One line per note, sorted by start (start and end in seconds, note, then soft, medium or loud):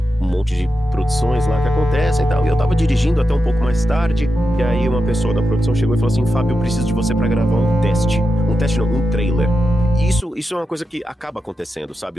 0.00 10.21 A1 medium
0.00 0.20 E3 loud
0.47 2.72 D3 loud
2.70 4.38 E3 medium
4.36 4.91 F3 loud
4.90 5.75 E3 loud
6.05 7.11 F3 loud
7.13 8.28 F3 loud
8.26 9.39 E3 medium
9.38 10.21 F3 loud